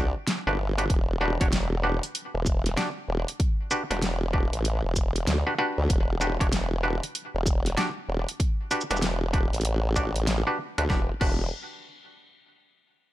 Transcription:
Already playing: C#2 D4 F#4 G4 D5
0.27 snare, closed hi-hat
0.47 G1 D4 F#4 G4 B4
0.78 D4 F#4 G4 B4, closed hi-hat
0.90 E1, kick, closed hi-hat
1.21 D4 F#4 G4 B4
1.41 E1 D4 F#4 G4 C#5, kick, closed hi-hat
1.53 snare, closed hi-hat
1.83 D4 F#4 G4 B4
2.03 closed hi-hat
2.15 closed hi-hat
2.35 E1
2.46 kick, closed hi-hat, shaker
2.66 snare, closed hi-hat
2.77 D4 F#4 G4 D5, snare, closed hi-hat
3.08 E1
3.28 closed hi-hat
3.40 kick, closed hi-hat
3.71 D4 F#4 G4 B4, shaker
3.90 E1 D4 F#4 G4 B4, snare, closed hi-hat
4.02 snare, closed hi-hat
4.33 D4 F#4 G4 B4, kick
4.53 A1, closed hi-hat
4.65 closed hi-hat
4.84 E1
4.96 kick, closed hi-hat, shaker
5.16 closed hi-hat
5.27 D2, snare, closed hi-hat
5.47 D4 F#4 G4 B4
5.59 D4 F#4 G4 B4
5.78 D2
5.90 E1, kick, closed hi-hat
6.21 D4 F#4 G4 B4, shaker
6.40 E1 D4 F#4 G4 C#5, kick, closed hi-hat
6.52 snare, closed hi-hat
6.83 D4 F#4 G4 B4
7.03 closed hi-hat
7.15 closed hi-hat
7.35 E1
7.46 kick, closed hi-hat, shaker
7.66 snare, closed hi-hat
7.77 D4 F#4 G4 D5, snare, closed hi-hat
8.09 E1
8.29 closed hi-hat
8.40 kick, closed hi-hat
8.71 D4 F#4 G4 B4, closed hi-hat, shaker
8.81 shaker
8.91 E1 D4 F#4 G4 B4, snare, closed hi-hat, shaker
8.97 shaker
9.02 snare, closed hi-hat
9.33 D4 F#4 G4 B4, kick, closed hi-hat
9.53 A1, closed hi-hat
9.61 closed hi-hat
9.65 closed hi-hat
9.96 D4 F#4 G4 D5, kick, closed hi-hat, shaker
10.16 closed hi-hat
10.27 snare, closed hi-hat
10.47 D4 F#4 G4 B4
10.78 D2 D4 F#4 G4 B4, closed hi-hat
10.90 E1 D4 F#4 G4 B4, kick, snare
11.21 E1 D4 F#4 G4 B4, kick, crash

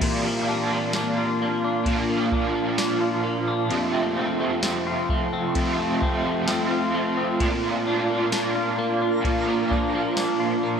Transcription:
Already playing: G3 A#3 E4
0.00 A#2 F3 A#3 D4 F4, kick, crash, ride
0.25 A#3
0.45 D4 F4
0.50 A#3
0.72 A#3
0.93 D4, snare, ride, tambourine
1.18 F4
1.42 A#3
1.64 D4
1.83 A#2 F3, kick, ride
1.88 A#3 D4 F4
2.10 A#3
2.32 D4, kick
2.55 A#3
2.78 D4, snare, ride, tambourine
3.01 F4
3.24 A#3
3.48 D4
3.69 F2 C3 F3 A3 C4 F4, ride
3.74 A3 C4 F4
3.94 A3
4.17 C4
4.40 A3
4.63 C4, snare, ride, tambourine
4.87 F4
5.09 A3, kick
5.33 C4
5.54 F2 C3 F3 A3 C4 F4, kick, ride
5.79 A3
6.02 C4, kick
6.25 A3
6.47 F3 A3 C4, snare, ride, tambourine
6.52 F4
6.71 F4
6.94 A3
7.17 C4
7.39 A#2 F3 A#3 D4, kick, ride
7.43 F4
7.64 A#3
7.85 D4 F4
7.90 A#3
8.09 A#3
8.31 D4 A#4, snare, ride, tambourine
8.55 F4
8.78 A#3
9.02 D4
9.21 A#2 F3, kick, ride
9.26 A#3 D4 F4
9.48 A#3
9.71 D4, kick
9.95 A#3
10.17 D4, snare, ride, tambourine
10.40 F4
10.63 A#3

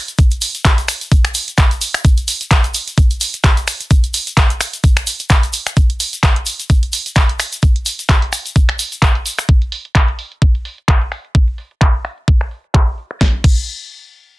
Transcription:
0.08 closed hi-hat, shaker
0.18 kick, closed hi-hat, shaker
0.31 closed hi-hat, shaker
0.41 open hi-hat, shaker
0.55 closed hi-hat, shaker
0.65 kick, clap, closed hi-hat, shaker
0.78 closed hi-hat, shaker
0.88 finger snap, open hi-hat, shaker
1.01 closed hi-hat, shaker
1.12 kick, closed hi-hat, shaker
1.25 finger snap, closed hi-hat, shaker
1.34 open hi-hat, shaker
1.48 closed hi-hat, shaker
1.58 kick, clap, closed hi-hat, shaker
1.71 closed hi-hat, shaker
1.81 open hi-hat, shaker
1.94 finger snap, closed hi-hat, shaker
2.05 kick, closed hi-hat, shaker
2.17 closed hi-hat, shaker
2.28 open hi-hat, shaker
2.41 closed hi-hat, shaker
2.51 kick, clap, closed hi-hat, shaker
2.64 closed hi-hat, shaker
2.74 open hi-hat, shaker
2.87 closed hi-hat, shaker
2.97 kick, closed hi-hat, shaker
3.10 closed hi-hat, shaker
3.21 open hi-hat, shaker
3.33 closed hi-hat, shaker
3.44 kick, clap, closed hi-hat, shaker
3.57 closed hi-hat, shaker
3.67 finger snap, open hi-hat, shaker
3.80 closed hi-hat, shaker
3.91 kick, closed hi-hat, shaker
4.04 closed hi-hat, shaker
4.14 open hi-hat, shaker
4.27 closed hi-hat, shaker
4.37 kick, clap, closed hi-hat, shaker
4.50 closed hi-hat, shaker
4.61 finger snap, open hi-hat, shaker
4.73 closed hi-hat, shaker
4.84 kick, closed hi-hat, shaker
4.96 finger snap, closed hi-hat, shaker
5.07 open hi-hat, shaker
5.19 closed hi-hat, shaker
5.30 kick, clap, closed hi-hat, shaker
5.43 closed hi-hat, shaker
5.53 open hi-hat, shaker
5.66 finger snap, closed hi-hat, shaker
5.77 kick, closed hi-hat, shaker
5.90 closed hi-hat
6.00 open hi-hat, shaker
6.13 closed hi-hat, shaker
6.23 kick, clap, closed hi-hat, shaker
6.36 closed hi-hat
6.46 open hi-hat, shaker
6.60 closed hi-hat, shaker
6.70 kick, closed hi-hat, shaker
6.83 closed hi-hat
6.93 open hi-hat, shaker
7.06 closed hi-hat, shaker
7.16 kick, clap, closed hi-hat, shaker
7.29 closed hi-hat
7.40 finger snap, open hi-hat, shaker
7.52 closed hi-hat, shaker
7.62 kick, closed hi-hat, shaker
7.76 closed hi-hat
7.86 open hi-hat, shaker
7.99 closed hi-hat, shaker
8.09 kick, clap, closed hi-hat, shaker
8.22 closed hi-hat
8.33 finger snap, open hi-hat, shaker
8.46 closed hi-hat, shaker
8.56 kick, closed hi-hat, shaker
8.69 finger snap, closed hi-hat
8.79 open hi-hat, shaker
8.92 closed hi-hat, shaker
9.02 kick, clap, closed hi-hat, shaker
9.15 closed hi-hat
9.26 open hi-hat, shaker
9.38 finger snap, closed hi-hat, shaker
9.49 kick, closed hi-hat
9.62 closed hi-hat
9.72 open hi-hat
9.85 closed hi-hat
9.95 kick, clap, closed hi-hat
10.08 closed hi-hat
10.19 open hi-hat
10.32 closed hi-hat
10.42 kick, closed hi-hat
10.55 closed hi-hat
10.65 open hi-hat
10.78 closed hi-hat
10.88 kick, clap
11.01 closed hi-hat
11.12 finger snap, open hi-hat
11.25 closed hi-hat
11.35 kick
11.48 closed hi-hat
11.58 open hi-hat
11.71 closed hi-hat
11.81 kick, clap
12.05 finger snap, open hi-hat
12.18 closed hi-hat
12.28 kick
12.41 finger snap, closed hi-hat
12.51 open hi-hat
12.64 closed hi-hat
12.74 kick, clap
12.98 open hi-hat
13.11 finger snap, closed hi-hat
13.21 kick, snare
13.44 kick, crash

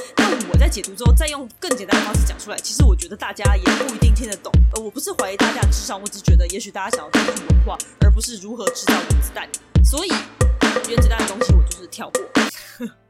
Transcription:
0.19 snare
0.32 cross-stick
0.41 closed hi-hat
0.54 kick
0.84 closed hi-hat
1.06 kick
1.28 closed hi-hat
1.71 cross-stick, closed hi-hat
1.93 snare
2.14 kick, closed hi-hat
2.58 closed hi-hat
2.80 kick
3.02 closed hi-hat
3.45 kick, cross-stick, closed hi-hat
3.67 snare
3.80 cross-stick
3.89 closed hi-hat
4.02 kick
4.24 closed hi-hat
4.32 closed hi-hat
4.54 kick
4.76 closed hi-hat
5.19 cross-stick, closed hi-hat
5.41 snare
5.63 kick, closed hi-hat
6.06 closed hi-hat
6.28 kick
6.50 closed hi-hat
6.93 cross-stick, closed hi-hat
7.15 snare
7.28 cross-stick
7.37 closed hi-hat
7.50 kick
7.80 closed hi-hat
8.02 kick
8.24 closed hi-hat
8.67 cross-stick, closed hi-hat
8.89 snare
9.10 kick, closed hi-hat
9.54 closed hi-hat
9.76 kick
9.97 closed hi-hat
10.11 snare
10.41 kick, cross-stick, closed hi-hat
10.63 snare
10.76 cross-stick
10.84 closed hi-hat
10.98 kick, cross-stick
11.20 snare, closed hi-hat
11.28 closed hi-hat
11.41 cross-stick
11.49 kick
11.71 closed hi-hat
12.15 cross-stick, closed hi-hat
12.36 snare

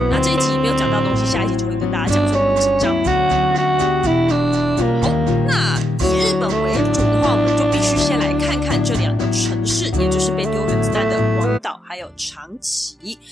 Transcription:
Already playing: F#3 B3 C4 E4
0.10 D2 D3 C4
0.37 C4
0.84 A1 F#3 C4 E4
1.08 A1 A2
1.32 A1 F#3 C4 E4
1.81 F#3 B3 C#4
2.06 G1 G2 D4, kick, cross-stick, snare, shaker
2.32 C#4, snare, shaker
2.56 cross-stick, snare, shaker
2.80 D2 F#3 B3 C#4 E4, kick, snare, shaker
3.04 D2 D3 F#4, kick, snare, shaker
3.30 D2 F#3 B3 C#4, snare, shaker
3.54 F#4, cross-stick, snare
3.79 B3 D4 G4, kick, snare, shaker
4.03 E1 E3 E4, kick, snare, shaker
4.28 D4, cross-stick, snare, shaker
4.53 snare, shaker
4.77 B1 G3 C#4 F4, kick, snare, shaker
4.82 A#3
5.02 D#2 D#3, kick, cross-stick, snare, shaker
5.26 A#1 G3 C#4 F4, snare, shaker
5.51 snare, shaker
5.75 kick, snare, shaker
6.00 D2 D3 F#3 B3 E4, kick, cross-stick, snare, shaker
6.24 snare, shaker
6.49 A3, cross-stick, snare, shaker
6.73 A1 F#3 B3 D4 E4, kick, snare, shaker
6.98 A1 A2, kick, snare, shaker
7.22 A1 F#3 B3 E4, snare, shaker
7.46 cross-stick, snare
7.71 F#3 B3 E4, kick, snare, shaker
7.96 D2 D3 F#3 B3 E4, kick, snare, shaker
8.20 cross-stick, snare, shaker
8.45 snare
8.70 A1 F#3 B3 E4, kick, snare, shaker
8.94 A1 A2, kick, cross-stick, snare, shaker
9.19 A1 F#3 B3 E4, snare, shaker
9.44 snare
9.69 kick, snare, shaker
9.93 D2 D3 F#3 B3 E4, shaker
9.98 F#3
10.20 shaker
10.43 A3, shaker
10.67 A1 F#3 B3 E4, shaker
10.92 A1 A2 A3, shaker
11.17 A1 F#3 B3 E4, shaker
11.41 B3, shaker

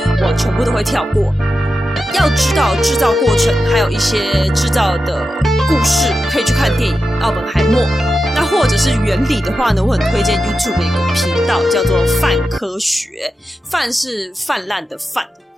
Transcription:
Already playing: A3 D4 F4 A4 D5
0.06 A1
0.20 A3 D4 F4 G4
0.86 A3 D4 F4 A4
1.13 G1
1.39 A#3 D4 G4 A#4
1.97 G5
2.07 A#3 D4 G4 A#4
2.11 F5
2.19 D2
2.24 D5
2.38 C5
2.51 G4
2.66 F4
2.73 A#3 D4 G4 A#4
2.78 A#4
3.26 G#1 B3 D4 F4 A#4
3.94 B3 D4 F4 A#4
4.34 D2
4.48 B3 D4 F4 A#4
5.14 B3 D4 F4 A#4
5.41 D2 A4
5.59 C5
5.68 A3 D4 F4 A4
5.85 F5
6.12 G5
6.24 D5
6.35 A3 D4 F4 A4
6.48 A1
7.01 A3 D4 F4 A4
7.55 D2 A3 D4 F4 A4
7.73 C5
8.00 F5
8.23 A3 D4 F4 A4
8.27 G5
8.39 D5
8.63 A1
8.77 A3 D4 F4 A4
9.17 F5
9.43 A3 D4 F4 G4
9.70 A#1
9.97 C4 D4 F4 A4
10.01 F5
10.64 C4 D4 F4 A4
10.76 F2
10.81 D5
10.95 C5
11.09 D5
11.22 C5
11.31 C4 D4 F4 A#4
11.35 A#4
11.84 A#1 C4 D4 F4 A#4
12.52 C4 D4 F4 G4

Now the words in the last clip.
我全部都会跳过。要知道制造过程，还有一些制造的故事，可以去看电影《奥本海默》。那或者是原理的话呢，我很推荐 YouTube 的一个频道，叫做“泛科学”，泛是泛滥的泛。